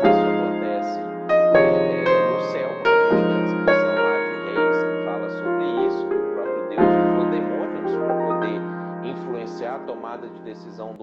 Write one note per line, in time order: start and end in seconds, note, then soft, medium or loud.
0.02 3.09 F2 medium
0.02 1.50 F3 medium
0.02 3.10 G#3 medium
0.02 3.10 D#4 medium
0.02 1.50 G#4 medium
0.02 1.32 F5 medium
1.29 1.52 D#5 medium
1.51 3.12 C3 medium
1.51 3.11 D#3 soft
1.51 3.10 F3 soft
1.51 2.02 C#5 medium
1.56 3.08 G#4 medium
2.06 2.81 C5 loud
2.85 3.63 A#4 loud
3.10 6.76 F2 medium
3.10 6.77 F3 medium
3.10 6.79 G#3 soft
3.10 4.56 D#4 medium
3.68 3.74 C#5 medium
3.97 4.54 A#4 medium
4.56 6.42 D#4 medium
4.56 6.42 A#4 medium
5.45 5.96 F4 soft
5.77 6.40 G4 medium
6.11 6.64 G#4 medium
6.45 6.99 C5 medium
6.78 10.96 F2 medium
6.78 10.96 F3 medium
6.78 10.96 G#3 medium
6.78 10.96 D#4 medium
6.78 10.96 F4 medium
7.84 10.96 G4 soft
7.92 10.96 A#4 soft
8.00 10.96 D#5 soft
8.09 10.96 G5 soft
8.20 10.96 A#5 soft
8.30 10.96 D#6 soft
8.42 10.96 G6 soft